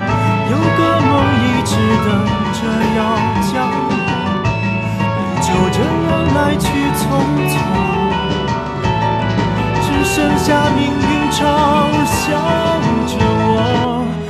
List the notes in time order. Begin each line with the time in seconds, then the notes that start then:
Already playing: B2 G4
0.07 A1 A2 E4 A4 E5, kick, closed hi-hat, muted conga, low agogo, shekere
0.12 C#3
0.26 C#4, closed hi-hat, high conga, low agogo
0.30 shekere
0.35 low conga, shekere
0.45 A1 A3, closed hi-hat
0.55 high conga, shekere
0.62 A1 E3 C#5, snare, closed hi-hat, muted conga, low conga, low agogo
0.73 shekere
0.80 C#4, closed hi-hat, shekere
0.91 high conga
0.99 F#1 C#3 A3 A4, closed hi-hat, low conga, low agogo, shekere
1.03 A4
1.17 E1 E2 B2 B4, muted steel-string acoustic guitar stroke, kick, closed hi-hat, muted conga, high conga, low agogo
1.21 G4
1.27 low conga
1.36 muted steel-string acoustic guitar stroke, closed hi-hat, low conga
1.45 high conga, low conga, shekere
1.53 G3, closed hi-hat, low conga, low agogo
1.71 E1 A2 C#5, snare, closed hi-hat, muted conga, shekere
1.83 high conga, shekere
1.90 B2, closed hi-hat, low conga, low agogo, shekere
2.00 shekere
2.08 B1 D5, muted steel-string acoustic guitar stroke, closed hi-hat, high conga, shekere
2.26 D2 D3 D5, kick, closed hi-hat, muted conga, low agogo, shekere
2.31 F#4
2.44 F#4 B4, closed hi-hat, high conga, low agogo, shekere
2.53 low conga, shekere
2.63 D2 D4, closed hi-hat
2.71 high conga, shekere
2.80 D2 A3 A4, snare, closed hi-hat, muted conga, low conga, low agogo, shekere
2.89 shekere
2.98 B4, closed hi-hat, shekere
3.02 F#4
3.09 high conga
3.16 G#1 A4, closed hi-hat, low agogo, shekere
3.21 D4
3.35 G1 G2 G4, muted clean electric guitar stroke, kick, closed hi-hat, muted conga, high conga, low agogo
3.45 low conga
3.54 D4 A4, closed hi-hat, low conga
3.62 high conga, low conga, shekere
3.71 closed hi-hat, low conga, low agogo
3.76 B3
3.90 G1 E2 G4, snare, closed hi-hat, muted conga, shekere
3.99 high conga, shekere
4.07 F#2 B4, closed hi-hat, low conga, low agogo, shekere
4.18 shekere
4.26 G1 G2 D5, closed hi-hat, high conga, shekere
4.37 low conga
4.45 A1 A2 E4 E5, kick, snare, muted conga, low agogo, shekere
4.54 shekere
4.63 snare, high conga, low conga, low agogo, shekere
4.71 low conga, shekere
4.81 A1 A3, shekere
4.91 high conga, low conga
4.98 A1 E3 C#5, high tom, muted conga, low conga, low agogo, shekere
5.08 shekere
5.18 C#4, high tom
5.27 high conga, shekere
5.35 E2 G3 A4, low conga, low agogo, shekere
5.47 A3
5.53 E1 E2 G4 B4, kick, mid tom, muted conga, high conga, low agogo, shekere
5.64 low conga
5.73 B3, mid tom
5.82 high conga, shekere
5.90 G3, low conga, low agogo
6.01 shekere
6.09 E1 C#5, floor tom, muted conga
6.17 high conga
6.26 B3, floor tom, low conga, low agogo, shekere
6.36 low conga, shekere
6.44 C#2 G3, muted clean electric guitar stroke, floor tom, high conga
6.52 low conga, shekere
6.61 D2 D3 F#4, muted steel-string acoustic guitar stroke, kick, crash, muted conga, low agogo, shekere
6.83 F#4 A4, ride, low agogo
6.90 high conga, low conga, shekere
6.99 D2 A3 A4, ride, muted conga
7.11 shekere
7.17 D2 F#4, snare, ride, low conga, low agogo
7.27 high conga, low conga, shekere
7.36 A2 D4 F#4, ride, muted conga
7.48 shekere
7.55 F#4 A4, ride, low conga, low agogo, shekere
7.66 high conga
7.74 G1 G2 G4, kick, ride, muted conga, low conga, low agogo, shekere
7.84 low conga
7.93 A4, ride
8.01 high conga
8.10 G2 D3 F#4 B4, snare, ride, muted conga, low conga, low agogo, shekere
8.19 low conga
8.29 G1 D4, snare, ride, shekere
8.38 high conga
8.48 G2 B3, ride, muted conga, low agogo, shekere
8.66 D4, ride, shekere
8.76 high conga, low conga, shekere
8.82 A1 A2 E4 A4, kick, ride, muted conga, low agogo, shekere
9.01 C#4, ride, low agogo
9.11 high conga, low conga, shekere
9.19 A1 E3 E4 B4, ride, muted conga
9.29 shekere
9.38 A1 A2, snare, ride, low conga, low agogo
9.49 high conga, low conga, shekere
9.56 G2 A4, ride, muted conga
9.66 shekere
9.74 F#2, ride, low conga, low agogo, shekere
9.86 high conga
9.92 E1 E2 G4, kick, ride, muted conga, low conga, low agogo, shekere
10.04 low conga
10.11 B3, ride
10.19 high conga, shekere
10.28 E2 E3 F#4 A4, ride, muted conga, low conga, low agogo, shekere
10.43 E1, snare, ride, low conga
10.47 B3 B4, shekere
10.60 high conga
10.64 muted steel-string acoustic guitar stroke, ride, low agogo, shekere
10.69 G3, muted conga, low conga
10.84 B3, ride, shekere
10.92 high conga, low conga, shekere
11.01 D2 D3 E4 F#4, kick, ride, muted conga, low agogo, shekere
11.11 F#4
11.20 F#4 A4, ride, low agogo
11.29 high conga, low conga, shekere
11.38 D2 A3 A4, ride, muted conga
11.47 shekere
11.56 D2 E4, snare, ride, low conga, low agogo
11.65 F#4, high conga, low conga, shekere
11.75 A2 D4 B4, ride, muted conga
11.83 shekere
11.92 F#4 A4, ride, low conga, low agogo, shekere
12.02 high conga
12.10 G1 G2 D3 B3 D4 G4, muted steel-string acoustic guitar stroke, kick, ride, muted conga, low conga, low agogo, shekere
12.20 low conga
12.29 D4 A4, ride
12.38 high conga, shekere
12.46 G2 D3 F#4 B4, ride, muted conga, low conga, low agogo, shekere
12.57 low conga
12.65 G1 D4, snare, ride, shekere
12.76 high conga
12.83 G2 B3, ride, muted conga, low conga, low agogo, shekere
13.01 D4, ride, shekere
13.11 high conga, low conga, shekere
13.20 A1 A2 E4 A4, kick, ride, muted conga, low conga, low agogo, shekere
13.38 ride, low agogo, shekere
13.50 high conga, low conga
13.57 A1 E4 B4, muted steel-string acoustic guitar stroke, ride, muted conga, low conga
13.65 shekere
13.74 A1 C#4, snare, ride, low conga, low agogo